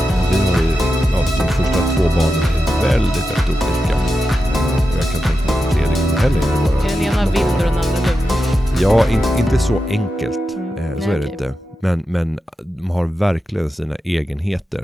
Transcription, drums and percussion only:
0.08 kick, open hi-hat, tambourine, shaker
0.23 shaker
0.33 closed hi-hat, open hi-hat, tambourine
0.46 snare, tambourine, shaker
0.56 kick, snare, clap, closed hi-hat, shaker
0.70 shaker
0.79 closed hi-hat, open hi-hat, tambourine
0.93 tambourine, shaker
1.03 kick, closed hi-hat, tambourine, shaker
1.17 closed hi-hat, shaker
1.27 kick, closed hi-hat, open hi-hat, tambourine
1.40 tambourine, shaker
1.50 kick, snare, clap, closed hi-hat, tambourine, shaker
1.64 shaker
1.73 closed hi-hat, open hi-hat, tambourine
1.86 tambourine, shaker
1.97 kick, closed hi-hat, tambourine, shaker
2.10 closed hi-hat, shaker
2.20 snare, closed hi-hat, open hi-hat, tambourine
2.33 tambourine, shaker
2.43 kick, snare, clap, closed hi-hat, tambourine, shaker
2.57 shaker
2.67 closed hi-hat, open hi-hat, tambourine
2.81 tambourine, shaker
2.90 kick, closed hi-hat, tambourine, shaker
3.04 snare, shaker
3.14 closed hi-hat, open hi-hat, tambourine
3.27 snare, tambourine, shaker
3.37 kick, snare, clap, closed hi-hat, tambourine, shaker
3.51 shaker
3.61 closed hi-hat, open hi-hat, tambourine
3.74 tambourine, shaker
3.84 kick, open hi-hat, tambourine, shaker
3.98 shaker
4.08 closed hi-hat, open hi-hat, tambourine
4.21 snare, tambourine, shaker
4.31 kick, snare, clap, closed hi-hat, tambourine, shaker
4.45 shaker
4.55 closed hi-hat, open hi-hat, tambourine
4.68 tambourine, shaker
4.78 kick, closed hi-hat, tambourine, shaker
4.91 closed hi-hat, shaker
5.01 kick, closed hi-hat, open hi-hat, tambourine
5.14 tambourine, shaker
5.24 kick, snare, clap, closed hi-hat, tambourine, shaker
5.38 shaker
5.48 closed hi-hat, open hi-hat, tambourine
5.61 tambourine, shaker
5.71 kick, closed hi-hat, tambourine, shaker
5.85 closed hi-hat, shaker
5.95 snare, closed hi-hat, open hi-hat, tambourine
6.08 tambourine, shaker
6.18 kick, snare, clap, closed hi-hat, tambourine, shaker
6.32 shaker
6.41 closed hi-hat, open hi-hat, tambourine
6.55 tambourine, shaker
6.65 kick, closed hi-hat, tambourine, shaker
6.79 snare, shaker
6.88 closed hi-hat, open hi-hat, tambourine
7.02 snare, tambourine, shaker
7.12 kick, snare, clap, closed hi-hat, tambourine, shaker
7.26 shaker
7.36 snare, closed hi-hat, open hi-hat, tambourine
7.49 tambourine, shaker
7.59 kick, closed hi-hat, tambourine, shaker
7.73 shaker
7.82 closed hi-hat, open hi-hat, tambourine
7.96 snare, open hi-hat, tambourine, shaker
8.06 kick, snare, clap, closed hi-hat, tambourine, shaker
8.20 shaker
8.29 snare, closed hi-hat, open hi-hat, tambourine
8.36 snare, closed hi-hat
8.42 snare, closed hi-hat, tambourine, shaker
8.47 snare, closed hi-hat
8.53 kick, closed hi-hat, tambourine, shaker
8.66 closed hi-hat, shaker
8.76 kick, clap, closed hi-hat, open hi-hat, tambourine
8.90 tambourine, shaker
9.00 kick, snare, clap, closed hi-hat, tambourine, shaker
9.13 shaker
9.23 closed hi-hat, open hi-hat, tambourine
9.37 tambourine, shaker
9.47 kick, floor tom

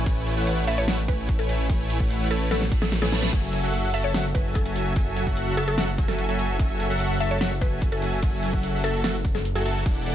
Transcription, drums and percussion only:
0.06 kick, closed hi-hat, crash
0.27 closed hi-hat
0.47 closed hi-hat
0.68 closed hi-hat
0.88 snare, closed hi-hat, crash
1.08 kick, closed hi-hat
1.29 kick, closed hi-hat
1.39 closed hi-hat
1.49 closed hi-hat
1.70 kick, closed hi-hat, crash
1.90 closed hi-hat
2.00 kick
2.10 closed hi-hat
2.31 closed hi-hat
2.51 snare, closed hi-hat, crash
2.61 snare
2.72 kick, closed hi-hat
2.82 snare
2.92 snare, closed hi-hat
3.02 snare, closed hi-hat
3.12 snare, closed hi-hat
3.23 snare
3.33 kick, closed hi-hat, crash
3.53 closed hi-hat
3.74 closed hi-hat
3.94 closed hi-hat
4.14 snare, closed hi-hat, crash
4.35 kick, closed hi-hat
4.55 kick, closed hi-hat
4.66 closed hi-hat
4.76 closed hi-hat
4.96 kick, closed hi-hat, crash
5.16 closed hi-hat
5.27 kick
5.37 closed hi-hat
5.57 closed hi-hat
5.78 snare, closed hi-hat, crash
5.98 kick, closed hi-hat
6.08 snare
6.18 closed hi-hat
6.29 closed hi-hat
6.39 closed hi-hat
6.59 kick, closed hi-hat, crash
6.80 closed hi-hat
7.00 closed hi-hat
7.21 closed hi-hat
7.41 snare, closed hi-hat, crash
7.61 kick, closed hi-hat
7.82 kick, closed hi-hat
7.92 closed hi-hat
8.02 closed hi-hat
8.22 kick, closed hi-hat, crash
8.43 closed hi-hat
8.53 kick
8.63 closed hi-hat
8.84 closed hi-hat
9.04 snare, closed hi-hat, crash
9.25 kick, closed hi-hat
9.35 snare
9.45 closed hi-hat
9.55 closed hi-hat
9.66 closed hi-hat
9.86 kick, closed hi-hat, crash
10.06 closed hi-hat

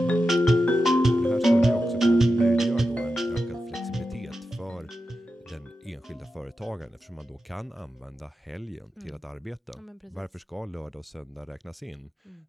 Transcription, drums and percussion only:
0.30 shekere
0.48 shekere
0.86 shekere
1.05 shekere
1.44 shekere
1.64 shekere
2.01 shekere
2.21 shekere
2.60 shekere
2.79 shekere
3.17 shekere
3.37 shekere
3.75 shekere
3.94 shekere
4.33 shekere
4.52 shekere
4.91 shekere
5.10 shekere
5.48 shekere
6.05 shekere
6.24 shekere
6.62 shekere
6.81 shekere
7.20 shekere
7.39 shekere
7.77 shekere
7.96 shekere

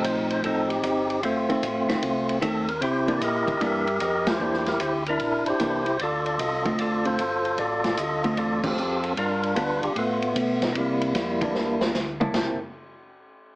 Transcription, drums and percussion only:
0.04 kick, hi-hat pedal, ride
0.30 ride
0.44 kick, ride
0.70 ride
0.83 kick, hi-hat pedal, ride
1.10 ride
1.23 kick, ride
1.50 ride
1.63 kick, hi-hat pedal, ride
1.89 snare, ride
2.02 kick, ride
2.29 ride
2.42 kick, hi-hat pedal, ride
2.68 ride
2.82 kick, ride
3.08 ride
3.21 kick, hi-hat pedal, ride
3.48 kick, ride
3.61 kick, ride
3.87 ride
4.00 kick, hi-hat pedal, ride
4.27 snare, ride
4.53 snare
4.66 snare, ride
4.80 kick, hi-hat pedal, ride
5.06 ride
5.20 kick, ride
5.46 ride
5.59 kick, hi-hat pedal, ride
5.86 ride
5.99 kick, ride
6.26 ride
6.39 kick, hi-hat pedal, ride
6.65 kick, ride
6.79 kick, ride
7.05 ride
7.18 kick, hi-hat pedal, ride
7.45 ride
7.58 kick, ride
7.84 snare, ride
7.97 kick, hi-hat pedal, ride
8.24 ride
8.37 kick, ride
8.63 kick, crash
8.77 hi-hat pedal
9.04 ride
9.17 kick, ride
9.43 ride
9.56 kick, hi-hat pedal, ride
9.83 ride
9.96 kick, ride
10.22 ride
10.36 kick, hi-hat pedal, ride
10.62 snare, ride
10.75 kick, ride
11.01 ride
11.15 kick, snare, hi-hat pedal, ride
11.41 kick, ride
11.55 snare
11.81 snare
11.94 snare, hi-hat pedal
12.21 mid tom
12.34 snare, floor tom, crash

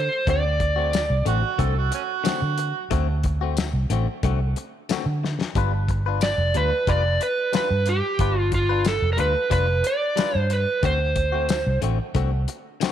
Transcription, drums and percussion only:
0.27 kick, closed hi-hat
0.60 kick, closed hi-hat
0.93 snare, closed hi-hat, tambourine
1.26 closed hi-hat
1.59 kick, closed hi-hat
1.92 closed hi-hat
2.25 snare, closed hi-hat, tambourine
2.58 closed hi-hat
2.91 kick, closed hi-hat
3.24 kick, closed hi-hat
3.57 snare, closed hi-hat, tambourine
3.90 closed hi-hat
4.23 kick, closed hi-hat
4.56 closed hi-hat
4.89 snare, closed hi-hat, tambourine
5.24 snare
5.41 snare
5.55 kick, closed hi-hat
5.88 kick, closed hi-hat
6.21 snare, closed hi-hat, tambourine
6.54 closed hi-hat
6.87 kick, closed hi-hat
7.21 closed hi-hat
7.53 snare, closed hi-hat, tambourine
7.86 closed hi-hat
8.19 kick, closed hi-hat
8.52 kick, closed hi-hat
8.85 snare, closed hi-hat, tambourine
9.18 closed hi-hat
9.51 kick, closed hi-hat
9.84 closed hi-hat
10.17 snare, closed hi-hat, tambourine
10.50 closed hi-hat
10.83 kick, closed hi-hat
11.16 kick, closed hi-hat
11.49 snare, closed hi-hat, tambourine
11.82 closed hi-hat
12.15 kick, closed hi-hat
12.48 closed hi-hat
12.81 snare, closed hi-hat, tambourine

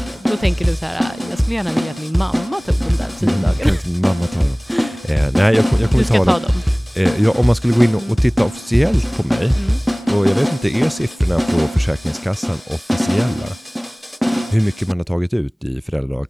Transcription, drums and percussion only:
0.06 snare, open hi-hat
0.25 snare, open hi-hat
0.36 snare
0.45 kick, open hi-hat
0.63 kick, open hi-hat
0.82 open hi-hat
0.93 closed hi-hat
1.00 snare, open hi-hat
1.20 snare, open hi-hat
1.30 snare
1.38 kick, open hi-hat
1.58 open hi-hat
1.68 snare
1.77 snare, open hi-hat
1.96 open hi-hat
2.06 closed hi-hat
2.14 kick, open hi-hat
2.32 snare, open hi-hat
2.43 closed hi-hat
2.52 open hi-hat
2.70 kick, open hi-hat
2.81 snare
2.89 kick, open hi-hat
3.00 snare
3.09 snare, open hi-hat
3.27 snare, open hi-hat
3.38 snare
3.46 kick, open hi-hat
3.65 kick, open hi-hat
3.84 open hi-hat
3.94 closed hi-hat
4.03 snare, open hi-hat
4.22 snare, open hi-hat
4.32 snare
4.40 kick, open hi-hat
4.60 open hi-hat
4.70 snare
4.78 snare, open hi-hat
4.97 open hi-hat
5.08 closed hi-hat
5.16 kick, open hi-hat
5.35 snare, open hi-hat
5.44 closed hi-hat
5.54 snare, open hi-hat
5.58 snare, open hi-hat
5.63 snare, open hi-hat
5.72 kick, open hi-hat
5.82 snare
5.91 kick, open hi-hat
6.01 snare
6.11 snare, open hi-hat
6.29 snare, open hi-hat
6.39 snare
6.48 kick, open hi-hat
6.67 kick, open hi-hat
6.86 open hi-hat
6.96 closed hi-hat
7.05 snare, open hi-hat
7.23 snare, open hi-hat
7.34 snare
7.43 kick, open hi-hat
7.62 open hi-hat
7.71 snare
7.80 snare, open hi-hat
7.99 open hi-hat
8.09 closed hi-hat
8.17 kick, open hi-hat
8.37 snare, open hi-hat
8.47 closed hi-hat
8.56 open hi-hat
8.74 kick, open hi-hat
8.85 snare
8.94 kick, open hi-hat
9.03 snare
9.12 snare, open hi-hat
9.31 snare, open hi-hat
9.42 snare
9.50 kick, open hi-hat
9.68 kick, open hi-hat
9.87 snare, open hi-hat
9.97 closed hi-hat
10.07 snare, open hi-hat
10.26 snare, open hi-hat
10.35 snare, open hi-hat
10.44 snare, open hi-hat
10.62 open hi-hat
10.74 snare
10.82 snare, open hi-hat
11.01 open hi-hat
11.11 closed hi-hat
11.20 kick, open hi-hat
11.38 snare, open hi-hat
11.48 snare, open hi-hat
11.57 snare, open hi-hat
11.67 snare
11.76 kick, open hi-hat
11.95 open hi-hat
12.05 snare
12.14 snare, open hi-hat
12.33 open hi-hat
12.43 snare
12.52 open hi-hat
12.71 open hi-hat
12.90 snare, open hi-hat
12.99 snare, open hi-hat
13.09 snare, open hi-hat
13.17 snare, open hi-hat
13.27 snare, open hi-hat
13.37 snare
13.46 open hi-hat
13.65 open hi-hat
13.75 snare
13.84 open hi-hat
14.03 open hi-hat
14.12 closed hi-hat
14.21 snare, open hi-hat
14.26 snare, open hi-hat
14.32 snare, open hi-hat
14.36 snare, open hi-hat
14.41 open hi-hat
14.51 closed hi-hat
14.59 open hi-hat
14.78 open hi-hat

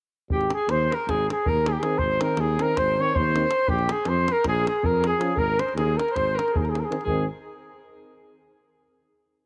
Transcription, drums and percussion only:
0.30 davul low
0.41 davul high
0.50 davul high
0.69 davul high
0.92 davul high
1.09 davul high, davul low
1.30 davul high
1.46 davul low
1.66 davul high
1.83 davul high
1.99 davul low
2.21 davul high
2.37 davul high
2.59 davul high
2.77 davul high, davul low
3.16 davul low
3.36 davul high
3.51 davul high
3.68 davul low
3.79 davul high
3.89 davul high
4.05 davul high
4.28 davul high
4.44 davul high, davul low
4.67 davul high
4.84 davul low
5.04 davul high
5.21 davul high
5.37 davul low
5.59 davul high
5.69 davul high
5.78 davul high
5.99 davul high
6.08 davul high
6.16 davul high, davul low
6.39 davul high
6.48 davul high
6.56 davul low
6.65 davul high
6.75 davul high
6.92 davul high
7.01 davul high
7.07 davul low

